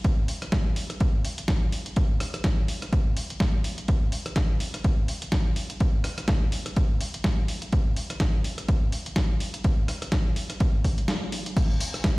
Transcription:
0.04 kick, closed hi-hat
0.28 open hi-hat
0.42 cross-stick, closed hi-hat
0.52 kick, snare, closed hi-hat
0.76 open hi-hat
0.90 cross-stick, closed hi-hat
1.00 kick, closed hi-hat
1.25 open hi-hat
1.38 closed hi-hat
1.48 kick, snare, closed hi-hat
1.72 open hi-hat
1.86 closed hi-hat
1.96 kick, closed hi-hat
2.20 cross-stick, open hi-hat
2.34 cross-stick, closed hi-hat
2.44 kick, snare, closed hi-hat
2.68 open hi-hat
2.82 cross-stick, closed hi-hat
2.93 kick, closed hi-hat
3.17 open hi-hat
3.30 closed hi-hat
3.40 kick, snare, closed hi-hat
3.64 open hi-hat
3.78 closed hi-hat
3.88 kick, closed hi-hat
4.12 open hi-hat
4.26 cross-stick, closed hi-hat
4.36 kick, snare, closed hi-hat
4.60 open hi-hat
4.74 cross-stick, closed hi-hat
4.84 kick, closed hi-hat
5.08 open hi-hat
5.22 closed hi-hat
5.32 kick, snare, closed hi-hat
5.56 open hi-hat
5.70 closed hi-hat
5.80 kick, closed hi-hat
6.04 cross-stick, open hi-hat
6.18 cross-stick, closed hi-hat
6.28 kick, snare, closed hi-hat
6.52 open hi-hat
6.66 cross-stick, closed hi-hat
6.76 kick, closed hi-hat
7.01 open hi-hat
7.14 closed hi-hat
7.24 kick, snare, closed hi-hat
7.48 open hi-hat
7.62 closed hi-hat
7.72 kick, closed hi-hat
7.96 open hi-hat
8.10 cross-stick, closed hi-hat
8.20 kick, snare, closed hi-hat
8.44 open hi-hat
8.58 cross-stick, closed hi-hat
8.68 kick, closed hi-hat
8.92 open hi-hat
9.06 closed hi-hat
9.16 kick, snare, closed hi-hat
9.40 open hi-hat
9.54 closed hi-hat
9.64 kick, closed hi-hat
9.88 cross-stick, open hi-hat
10.02 cross-stick, closed hi-hat
10.12 kick, snare, closed hi-hat
10.36 open hi-hat
10.50 cross-stick, closed hi-hat
10.60 kick, closed hi-hat
10.84 kick, open hi-hat
10.98 closed hi-hat
11.08 snare, closed hi-hat
11.32 open hi-hat
11.46 closed hi-hat
11.57 kick, closed hi-hat, crash, tambourine
11.70 tambourine
11.80 open hi-hat, tambourine
11.94 cross-stick, closed hi-hat, tambourine
12.04 kick, snare, closed hi-hat

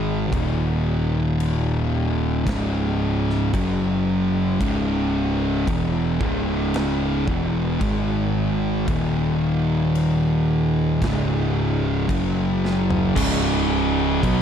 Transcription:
Already playing: G#1 G#2 D#3 G#3
0.33 D#1 D#2 A#2 D#3, kick, crash
1.40 crash
2.46 C#1 C#2 G#2 C#3, kick, snare, crash
3.30 snare
3.54 F#1 F#2 C#3 F#3, kick, crash
4.60 C#1 C#2 G#2 C#3, kick, crash
5.67 E1 E2 B2 E3, kick, crash
6.21 C#1 C#2 G#2 C#3, kick
6.74 snare, crash
7.27 E1 E2 B2 E3, kick
7.81 G#1 G#2 D#3 G#3, kick, crash
8.87 D#1 D#2 A#2 D#3, kick, crash
9.95 crash
11.01 C#1 C#2 G#2 C#3, kick, snare, crash
12.08 F#1 F#2 C#3 F#3, kick, crash
12.65 snare
12.90 floor tom
13.16 C#1 C#2 G#2 C#3, kick, crash
14.23 B1 B2 F#3 B3, kick, crash

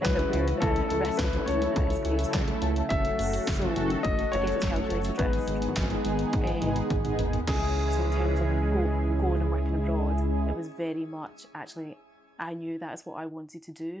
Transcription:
Already playing: C#3 E3 G#3 C#4 E4 G#4
0.03 C#2 B4, kick, snare, closed hi-hat
0.19 G#3 C#4 E4 F#4, closed hi-hat
0.33 C#2, closed hi-hat
0.48 closed hi-hat
0.60 C#2 F#3 A3 C#4 E4 A4, kick, closed hi-hat
0.76 closed hi-hat
0.89 C#2 A4, closed hi-hat
1.05 closed hi-hat
1.17 C#2 B4, kick, snare, closed hi-hat
1.33 A3 C#4 E4 A4, closed hi-hat
1.46 C#2 A3 C#4 E4 A4 C#5, closed hi-hat
1.62 closed hi-hat
1.76 C#2, kick, closed hi-hat
1.90 closed hi-hat
2.05 C#2 A3 C#4 E4 A4, closed hi-hat
2.19 closed hi-hat
2.33 C#2, kick, snare, closed hi-hat
2.47 A3 C#4 E4 A4, closed hi-hat
2.62 C#2, closed hi-hat
2.76 closed hi-hat
2.89 F#1 A3 C#4 F#4 A4 E5, kick, closed hi-hat
3.05 closed hi-hat
3.19 F#1, closed hi-hat
3.33 closed hi-hat
3.47 F#1, kick, snare, closed hi-hat
3.62 A3 C#4 F#4 A4, closed hi-hat
3.76 F#1 A3 C#4 F#4 A4, closed hi-hat
3.90 closed hi-hat
4.03 F#1 D#5, kick, closed hi-hat
4.19 closed hi-hat
4.32 F#1 A3 C#4 F#4 A4 C#5, closed hi-hat
4.47 closed hi-hat
4.62 F#1, kick, snare, closed hi-hat
4.76 A3 C#4 F#4 A4, closed hi-hat
4.90 F#1, closed hi-hat
5.05 closed hi-hat
5.18 G#1 D#3 G#3 B3 D#4 G#4 B4, kick, closed hi-hat
5.33 closed hi-hat
5.48 G#1, closed hi-hat
5.62 closed hi-hat
5.76 G#1, kick, snare, closed hi-hat
5.90 G#3 B3 D#4 G#4, closed hi-hat
6.05 G#1 G#3 B3 D#4 G#4, closed hi-hat
6.19 closed hi-hat
6.33 G#1, kick, closed hi-hat, high tom
6.47 closed hi-hat
6.62 G#1 G#3 B3 D#4 G#4, closed hi-hat, mid tom
6.76 closed hi-hat
6.90 G#1, kick, closed hi-hat, mid tom
7.05 G#3 B3 D#4 G#4, closed hi-hat, mid tom
7.19 G#1, closed hi-hat, floor tom
7.33 closed hi-hat, floor tom
7.47 C#2 E3 G#3 C#4 E4 G#4, kick, snare, crash

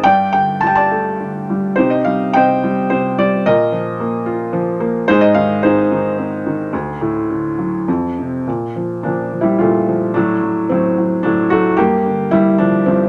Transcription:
0.04 G2 D5 G5
0.33 D3 G5
0.61 G3 A5
0.67 G5
0.75 D5 A5
0.91 A3
1.20 D3
1.50 G3
1.76 C3 D#4 G4 C5
1.90 D#5
2.04 G3 F5
2.33 C3 C5 D#5 G5
2.64 G3
2.90 C3 C5
3.18 G3 D5
3.45 A#2 A#4 D#5
3.72 F3
4.00 A#3
4.26 F4
4.53 F3
4.80 A#3
5.08 G#2 D#4 G#4 C5
5.21 D#5
5.34 D#3 F5
5.63 C4 D#4 G#4 C5
5.92 D#3
6.18 C4
6.46 D#3
6.73 D2
7.01 A2
7.30 D3
7.58 F#3
7.88 F2
8.18 C3
8.47 A#2
8.76 F3
9.03 A#2 F3 D4
9.33 F3
9.41 G3 E4
9.58 A#2 A3 F4
9.88 F3
10.14 A2 F#3 D4
10.43 F#3
10.69 A2 F#3 C4
10.98 F#3
11.23 A2 F#3 D4
11.50 F#3 A3 F#4
11.77 G2 A#3 G4
12.06 D3
12.31 G2 G3 E4
12.58 D3 F3 D4
12.86 G2 F3 C4

